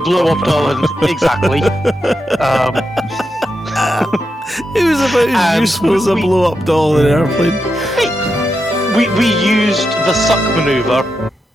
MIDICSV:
0, 0, Header, 1, 13, 480
1, 0, Start_track
1, 0, Tempo, 349040
1, 348, Time_signature, 3, 2, 24, 8
1, 2279, Tempo, 358852
1, 5159, Tempo, 388853
1, 8999, Tempo, 354820
1, 14920, End_track
2, 0, Start_track
2, 0, Title_t, "Flute"
2, 0, Program_c, 0, 73
2, 0, Note_on_c, 0, 84, 75
2, 238, Note_on_c, 0, 83, 73
2, 259, Note_off_c, 0, 84, 0
2, 337, Note_off_c, 0, 83, 0
2, 346, Note_on_c, 0, 84, 90
2, 574, Note_on_c, 0, 86, 91
2, 595, Note_off_c, 0, 84, 0
2, 1081, Note_on_c, 0, 84, 88
2, 1101, Note_off_c, 0, 86, 0
2, 1313, Note_off_c, 0, 84, 0
2, 1321, Note_on_c, 0, 83, 88
2, 1806, Note_on_c, 0, 81, 89
2, 1827, Note_off_c, 0, 83, 0
2, 2026, Note_on_c, 0, 79, 83
2, 2047, Note_off_c, 0, 81, 0
2, 2758, Note_on_c, 0, 77, 83
2, 2778, Note_off_c, 0, 79, 0
2, 3005, Note_on_c, 0, 74, 74
2, 3025, Note_off_c, 0, 77, 0
2, 3220, Note_off_c, 0, 74, 0
2, 3228, Note_on_c, 0, 76, 78
2, 3698, Note_off_c, 0, 76, 0
2, 3720, Note_on_c, 0, 79, 83
2, 4211, Note_on_c, 0, 81, 74
2, 4231, Note_off_c, 0, 79, 0
2, 4682, Note_on_c, 0, 86, 87
2, 4702, Note_off_c, 0, 81, 0
2, 5402, Note_on_c, 0, 84, 68
2, 5421, Note_off_c, 0, 86, 0
2, 5643, Note_on_c, 0, 81, 71
2, 5662, Note_off_c, 0, 84, 0
2, 6098, Note_off_c, 0, 81, 0
2, 6105, Note_on_c, 0, 83, 69
2, 8482, Note_off_c, 0, 83, 0
2, 9468, Note_on_c, 0, 74, 80
2, 9932, Note_off_c, 0, 74, 0
2, 9956, Note_on_c, 0, 72, 64
2, 10435, Note_on_c, 0, 77, 78
2, 10456, Note_off_c, 0, 72, 0
2, 10928, Note_on_c, 0, 74, 75
2, 10949, Note_off_c, 0, 77, 0
2, 11176, Note_on_c, 0, 76, 75
2, 11196, Note_off_c, 0, 74, 0
2, 11431, Note_on_c, 0, 74, 78
2, 11451, Note_off_c, 0, 76, 0
2, 11899, Note_on_c, 0, 72, 77
2, 11919, Note_off_c, 0, 74, 0
2, 12615, Note_on_c, 0, 74, 79
2, 12635, Note_off_c, 0, 72, 0
2, 12852, Note_on_c, 0, 76, 85
2, 12872, Note_off_c, 0, 74, 0
2, 14530, Note_off_c, 0, 76, 0
2, 14920, End_track
3, 0, Start_track
3, 0, Title_t, "Oboe"
3, 0, Program_c, 1, 68
3, 8994, Note_on_c, 1, 76, 64
3, 9916, Note_off_c, 1, 76, 0
3, 9964, Note_on_c, 1, 76, 60
3, 10437, Note_on_c, 1, 74, 63
3, 10457, Note_off_c, 1, 76, 0
3, 11409, Note_off_c, 1, 74, 0
3, 11417, Note_on_c, 1, 74, 65
3, 11886, Note_on_c, 1, 72, 63
3, 11906, Note_off_c, 1, 74, 0
3, 12847, Note_off_c, 1, 72, 0
3, 12855, Note_on_c, 1, 72, 70
3, 14723, Note_off_c, 1, 72, 0
3, 14769, Note_on_c, 1, 72, 68
3, 14920, Note_off_c, 1, 72, 0
3, 14920, End_track
4, 0, Start_track
4, 0, Title_t, "Trumpet section"
4, 0, Program_c, 2, 61
4, 9475, Note_on_c, 2, 74, 75
4, 9935, Note_off_c, 2, 74, 0
4, 9975, Note_on_c, 2, 72, 68
4, 10445, Note_off_c, 2, 72, 0
4, 10445, Note_on_c, 2, 77, 81
4, 10925, Note_off_c, 2, 77, 0
4, 10925, Note_on_c, 2, 74, 73
4, 11176, Note_off_c, 2, 74, 0
4, 11179, Note_on_c, 2, 76, 76
4, 11288, Note_off_c, 2, 76, 0
4, 11426, Note_on_c, 2, 74, 84
4, 11882, Note_off_c, 2, 74, 0
4, 11899, Note_on_c, 2, 72, 77
4, 12625, Note_off_c, 2, 72, 0
4, 12626, Note_on_c, 2, 74, 73
4, 12865, Note_off_c, 2, 74, 0
4, 12866, Note_on_c, 2, 76, 92
4, 14537, Note_off_c, 2, 76, 0
4, 14920, End_track
5, 0, Start_track
5, 0, Title_t, "Violin section"
5, 0, Program_c, 3, 48
5, 846, Note_on_c, 3, 71, 46
5, 956, Note_off_c, 3, 71, 0
5, 1345, Note_on_c, 3, 71, 55
5, 1455, Note_off_c, 3, 71, 0
5, 2285, Note_on_c, 3, 71, 49
5, 2392, Note_off_c, 3, 71, 0
5, 2778, Note_on_c, 3, 71, 55
5, 2885, Note_off_c, 3, 71, 0
5, 3717, Note_on_c, 3, 69, 46
5, 3824, Note_off_c, 3, 69, 0
5, 4212, Note_on_c, 3, 69, 52
5, 4319, Note_off_c, 3, 69, 0
5, 5152, Note_on_c, 3, 69, 42
5, 5251, Note_off_c, 3, 69, 0
5, 5630, Note_on_c, 3, 69, 47
5, 5728, Note_off_c, 3, 69, 0
5, 6604, Note_on_c, 3, 74, 39
5, 6702, Note_off_c, 3, 74, 0
5, 7096, Note_on_c, 3, 74, 43
5, 7195, Note_off_c, 3, 74, 0
5, 8038, Note_on_c, 3, 74, 36
5, 8136, Note_off_c, 3, 74, 0
5, 8532, Note_on_c, 3, 74, 39
5, 8631, Note_off_c, 3, 74, 0
5, 9477, Note_on_c, 3, 86, 81
5, 9936, Note_off_c, 3, 86, 0
5, 9963, Note_on_c, 3, 84, 69
5, 10422, Note_on_c, 3, 89, 86
5, 10439, Note_off_c, 3, 84, 0
5, 10903, Note_off_c, 3, 89, 0
5, 10916, Note_on_c, 3, 86, 78
5, 11166, Note_off_c, 3, 86, 0
5, 11175, Note_on_c, 3, 88, 85
5, 11317, Note_off_c, 3, 88, 0
5, 11333, Note_on_c, 3, 88, 56
5, 11423, Note_on_c, 3, 86, 85
5, 11424, Note_off_c, 3, 88, 0
5, 11773, Note_off_c, 3, 86, 0
5, 11789, Note_on_c, 3, 86, 63
5, 11880, Note_on_c, 3, 84, 88
5, 11884, Note_off_c, 3, 86, 0
5, 12615, Note_off_c, 3, 84, 0
5, 12619, Note_on_c, 3, 86, 84
5, 12861, Note_off_c, 3, 86, 0
5, 12861, Note_on_c, 3, 88, 100
5, 14535, Note_off_c, 3, 88, 0
5, 14920, End_track
6, 0, Start_track
6, 0, Title_t, "Clarinet"
6, 0, Program_c, 4, 71
6, 8991, Note_on_c, 4, 72, 62
6, 9914, Note_off_c, 4, 72, 0
6, 9967, Note_on_c, 4, 72, 59
6, 10450, Note_on_c, 4, 71, 61
6, 10470, Note_off_c, 4, 72, 0
6, 11404, Note_off_c, 4, 71, 0
6, 11412, Note_on_c, 4, 71, 61
6, 11875, Note_off_c, 4, 71, 0
6, 11897, Note_on_c, 4, 69, 67
6, 12846, Note_off_c, 4, 69, 0
6, 12854, Note_on_c, 4, 69, 62
6, 14723, Note_off_c, 4, 69, 0
6, 14763, Note_on_c, 4, 69, 67
6, 14920, Note_off_c, 4, 69, 0
6, 14920, End_track
7, 0, Start_track
7, 0, Title_t, "Violin section"
7, 0, Program_c, 5, 48
7, 843, Note_on_c, 5, 67, 51
7, 953, Note_off_c, 5, 67, 0
7, 1345, Note_on_c, 5, 67, 53
7, 1455, Note_off_c, 5, 67, 0
7, 2289, Note_on_c, 5, 67, 53
7, 2396, Note_off_c, 5, 67, 0
7, 2775, Note_on_c, 5, 67, 57
7, 2882, Note_off_c, 5, 67, 0
7, 3711, Note_on_c, 5, 64, 49
7, 3818, Note_off_c, 5, 64, 0
7, 4216, Note_on_c, 5, 64, 49
7, 4323, Note_off_c, 5, 64, 0
7, 5162, Note_on_c, 5, 64, 45
7, 5261, Note_off_c, 5, 64, 0
7, 5636, Note_on_c, 5, 64, 46
7, 5734, Note_off_c, 5, 64, 0
7, 6599, Note_on_c, 5, 67, 41
7, 6698, Note_off_c, 5, 67, 0
7, 7099, Note_on_c, 5, 67, 42
7, 7198, Note_off_c, 5, 67, 0
7, 8037, Note_on_c, 5, 67, 37
7, 8135, Note_off_c, 5, 67, 0
7, 8531, Note_on_c, 5, 67, 41
7, 8630, Note_off_c, 5, 67, 0
7, 9482, Note_on_c, 5, 74, 75
7, 9939, Note_off_c, 5, 74, 0
7, 9969, Note_on_c, 5, 72, 67
7, 10436, Note_on_c, 5, 77, 80
7, 10442, Note_off_c, 5, 72, 0
7, 10920, Note_off_c, 5, 77, 0
7, 10928, Note_on_c, 5, 74, 73
7, 11175, Note_on_c, 5, 76, 72
7, 11177, Note_off_c, 5, 74, 0
7, 11420, Note_off_c, 5, 76, 0
7, 11428, Note_on_c, 5, 74, 76
7, 11890, Note_on_c, 5, 72, 72
7, 11892, Note_off_c, 5, 74, 0
7, 12605, Note_off_c, 5, 72, 0
7, 12615, Note_on_c, 5, 74, 69
7, 12860, Note_off_c, 5, 74, 0
7, 12871, Note_on_c, 5, 76, 80
7, 14540, Note_off_c, 5, 76, 0
7, 14920, End_track
8, 0, Start_track
8, 0, Title_t, "Viola section"
8, 0, Program_c, 6, 48
8, 838, Note_on_c, 6, 62, 53
8, 948, Note_off_c, 6, 62, 0
8, 1337, Note_on_c, 6, 62, 54
8, 1447, Note_off_c, 6, 62, 0
8, 2275, Note_on_c, 6, 62, 50
8, 2383, Note_off_c, 6, 62, 0
8, 2776, Note_on_c, 6, 62, 53
8, 2883, Note_off_c, 6, 62, 0
8, 3718, Note_on_c, 6, 60, 52
8, 3825, Note_off_c, 6, 60, 0
8, 4211, Note_on_c, 6, 60, 50
8, 4318, Note_off_c, 6, 60, 0
8, 5148, Note_on_c, 6, 60, 44
8, 5248, Note_off_c, 6, 60, 0
8, 5632, Note_on_c, 6, 60, 47
8, 5730, Note_off_c, 6, 60, 0
8, 6588, Note_on_c, 6, 62, 41
8, 6687, Note_off_c, 6, 62, 0
8, 7086, Note_on_c, 6, 62, 42
8, 7185, Note_off_c, 6, 62, 0
8, 8038, Note_on_c, 6, 62, 39
8, 8136, Note_off_c, 6, 62, 0
8, 8531, Note_on_c, 6, 62, 38
8, 8630, Note_off_c, 6, 62, 0
8, 9476, Note_on_c, 6, 67, 54
8, 9480, Note_on_c, 6, 64, 55
8, 9584, Note_off_c, 6, 67, 0
8, 9588, Note_off_c, 6, 64, 0
8, 9964, Note_on_c, 6, 67, 57
8, 9966, Note_on_c, 6, 64, 57
8, 10072, Note_off_c, 6, 67, 0
8, 10074, Note_off_c, 6, 64, 0
8, 10929, Note_on_c, 6, 59, 54
8, 10931, Note_on_c, 6, 67, 56
8, 11037, Note_off_c, 6, 59, 0
8, 11039, Note_off_c, 6, 67, 0
8, 11427, Note_on_c, 6, 59, 60
8, 11430, Note_on_c, 6, 67, 59
8, 11535, Note_off_c, 6, 59, 0
8, 11538, Note_off_c, 6, 67, 0
8, 12376, Note_on_c, 6, 67, 55
8, 12377, Note_on_c, 6, 60, 52
8, 12484, Note_off_c, 6, 67, 0
8, 12485, Note_off_c, 6, 60, 0
8, 12863, Note_on_c, 6, 60, 62
8, 12864, Note_on_c, 6, 67, 62
8, 12971, Note_off_c, 6, 60, 0
8, 12972, Note_off_c, 6, 67, 0
8, 13801, Note_on_c, 6, 60, 56
8, 13803, Note_on_c, 6, 67, 62
8, 13909, Note_off_c, 6, 60, 0
8, 13911, Note_off_c, 6, 67, 0
8, 14299, Note_on_c, 6, 60, 63
8, 14305, Note_on_c, 6, 67, 64
8, 14408, Note_off_c, 6, 60, 0
8, 14413, Note_off_c, 6, 67, 0
8, 14920, End_track
9, 0, Start_track
9, 0, Title_t, "French horn section"
9, 0, Program_c, 7, 60
9, 9471, Note_on_c, 7, 55, 55
9, 9472, Note_on_c, 7, 64, 51
9, 9651, Note_off_c, 7, 55, 0
9, 9651, Note_off_c, 7, 64, 0
9, 9968, Note_on_c, 7, 64, 56
9, 9971, Note_on_c, 7, 55, 59
9, 10140, Note_off_c, 7, 64, 0
9, 10142, Note_off_c, 7, 55, 0
9, 10927, Note_on_c, 7, 59, 53
9, 10932, Note_on_c, 7, 55, 58
9, 11106, Note_off_c, 7, 59, 0
9, 11110, Note_off_c, 7, 55, 0
9, 11409, Note_on_c, 7, 55, 60
9, 11412, Note_on_c, 7, 59, 63
9, 11581, Note_off_c, 7, 55, 0
9, 11583, Note_off_c, 7, 59, 0
9, 12366, Note_on_c, 7, 55, 56
9, 12367, Note_on_c, 7, 60, 57
9, 12544, Note_off_c, 7, 55, 0
9, 12545, Note_off_c, 7, 60, 0
9, 12850, Note_on_c, 7, 60, 65
9, 12859, Note_on_c, 7, 55, 62
9, 13021, Note_off_c, 7, 60, 0
9, 13028, Note_off_c, 7, 55, 0
9, 13804, Note_on_c, 7, 60, 60
9, 13816, Note_on_c, 7, 55, 58
9, 13982, Note_off_c, 7, 60, 0
9, 13991, Note_off_c, 7, 55, 0
9, 14309, Note_on_c, 7, 55, 64
9, 14313, Note_on_c, 7, 60, 62
9, 14476, Note_off_c, 7, 55, 0
9, 14479, Note_off_c, 7, 60, 0
9, 14920, End_track
10, 0, Start_track
10, 0, Title_t, "Bassoon"
10, 0, Program_c, 8, 70
10, 8986, Note_on_c, 8, 55, 59
10, 9912, Note_off_c, 8, 55, 0
10, 9969, Note_on_c, 8, 55, 67
10, 10432, Note_off_c, 8, 55, 0
10, 10441, Note_on_c, 8, 55, 64
10, 11400, Note_off_c, 8, 55, 0
10, 11410, Note_on_c, 8, 55, 65
10, 11870, Note_off_c, 8, 55, 0
10, 11879, Note_on_c, 8, 55, 60
10, 12837, Note_off_c, 8, 55, 0
10, 12850, Note_on_c, 8, 55, 76
10, 14720, Note_off_c, 8, 55, 0
10, 14761, Note_on_c, 8, 54, 67
10, 14920, Note_off_c, 8, 54, 0
10, 14920, End_track
11, 0, Start_track
11, 0, Title_t, "Cello section"
11, 0, Program_c, 10, 48
11, 355, Note_on_c, 10, 43, 64
11, 749, Note_off_c, 10, 43, 0
11, 1807, Note_on_c, 10, 43, 69
11, 2197, Note_off_c, 10, 43, 0
11, 3245, Note_on_c, 10, 45, 63
11, 3633, Note_off_c, 10, 45, 0
11, 4682, Note_on_c, 10, 45, 58
11, 5075, Note_off_c, 10, 45, 0
11, 6103, Note_on_c, 10, 43, 54
11, 6511, Note_off_c, 10, 43, 0
11, 7559, Note_on_c, 10, 43, 54
11, 7953, Note_off_c, 10, 43, 0
11, 8990, Note_on_c, 10, 48, 69
11, 9391, Note_off_c, 10, 48, 0
11, 10443, Note_on_c, 10, 43, 69
11, 10840, Note_off_c, 10, 43, 0
11, 11895, Note_on_c, 10, 45, 70
11, 12292, Note_off_c, 10, 45, 0
11, 13327, Note_on_c, 10, 45, 74
11, 13716, Note_off_c, 10, 45, 0
11, 14761, Note_on_c, 10, 45, 80
11, 14920, Note_off_c, 10, 45, 0
11, 14920, End_track
12, 0, Start_track
12, 0, Title_t, "Timpani"
12, 0, Program_c, 11, 47
12, 6101, Note_on_c, 11, 43, 30
12, 6183, Note_off_c, 11, 43, 0
12, 6198, Note_on_c, 11, 43, 29
12, 6279, Note_off_c, 11, 43, 0
12, 6294, Note_on_c, 11, 43, 30
12, 6387, Note_off_c, 11, 43, 0
12, 6402, Note_on_c, 11, 43, 30
12, 6495, Note_off_c, 11, 43, 0
12, 6621, Note_on_c, 11, 43, 31
12, 6717, Note_off_c, 11, 43, 0
12, 6730, Note_on_c, 11, 43, 32
12, 6817, Note_off_c, 11, 43, 0
12, 6831, Note_on_c, 11, 43, 37
12, 6918, Note_off_c, 11, 43, 0
12, 6933, Note_on_c, 11, 43, 34
12, 7022, Note_off_c, 11, 43, 0
12, 7037, Note_on_c, 11, 43, 37
12, 7127, Note_off_c, 11, 43, 0
12, 7141, Note_on_c, 11, 43, 38
12, 7223, Note_off_c, 11, 43, 0
12, 7238, Note_on_c, 11, 43, 37
12, 7322, Note_off_c, 11, 43, 0
12, 7337, Note_on_c, 11, 43, 41
12, 7422, Note_off_c, 11, 43, 0
12, 7435, Note_on_c, 11, 43, 41
12, 7513, Note_off_c, 11, 43, 0
12, 7528, Note_on_c, 11, 43, 46
12, 7611, Note_off_c, 11, 43, 0
12, 7628, Note_on_c, 11, 43, 46
12, 7697, Note_off_c, 11, 43, 0
12, 7712, Note_on_c, 11, 43, 50
12, 7793, Note_off_c, 11, 43, 0
12, 7808, Note_on_c, 11, 43, 54
12, 7900, Note_off_c, 11, 43, 0
12, 7918, Note_on_c, 11, 43, 55
12, 8007, Note_off_c, 11, 43, 0
12, 8020, Note_on_c, 11, 43, 56
12, 8104, Note_off_c, 11, 43, 0
12, 8118, Note_on_c, 11, 43, 53
12, 8202, Note_off_c, 11, 43, 0
12, 8217, Note_on_c, 11, 43, 65
12, 8301, Note_off_c, 11, 43, 0
12, 8316, Note_on_c, 11, 43, 61
12, 8407, Note_off_c, 11, 43, 0
12, 8422, Note_on_c, 11, 43, 65
12, 8516, Note_off_c, 11, 43, 0
12, 8529, Note_on_c, 11, 43, 66
12, 8604, Note_off_c, 11, 43, 0
12, 8618, Note_on_c, 11, 43, 72
12, 8708, Note_off_c, 11, 43, 0
12, 8723, Note_on_c, 11, 43, 71
12, 8797, Note_off_c, 11, 43, 0
12, 8812, Note_on_c, 11, 43, 72
12, 8904, Note_off_c, 11, 43, 0
12, 14920, End_track
13, 0, Start_track
13, 0, Title_t, "Double bass section"
13, 0, Program_c, 12, 48
13, 354, Note_on_c, 12, 31, 64
13, 748, Note_off_c, 12, 31, 0
13, 1804, Note_on_c, 12, 31, 67
13, 2196, Note_off_c, 12, 31, 0
13, 3238, Note_on_c, 12, 33, 64
13, 3629, Note_off_c, 12, 33, 0
13, 4682, Note_on_c, 12, 33, 61
13, 5075, Note_off_c, 12, 33, 0
13, 6098, Note_on_c, 12, 31, 58
13, 6508, Note_off_c, 12, 31, 0
13, 7558, Note_on_c, 12, 31, 53
13, 7952, Note_off_c, 12, 31, 0
13, 9003, Note_on_c, 12, 36, 70
13, 9398, Note_off_c, 12, 36, 0
13, 10447, Note_on_c, 12, 31, 66
13, 10842, Note_off_c, 12, 31, 0
13, 11891, Note_on_c, 12, 33, 74
13, 12290, Note_off_c, 12, 33, 0
13, 13328, Note_on_c, 12, 33, 79
13, 13717, Note_off_c, 12, 33, 0
13, 14765, Note_on_c, 12, 33, 78
13, 14920, Note_off_c, 12, 33, 0
13, 14920, End_track
0, 0, End_of_file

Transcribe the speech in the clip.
blow up doll, and exactly. Um, It was about as And useful as a we- blow up doll in an airplane. we we used the suck maneuver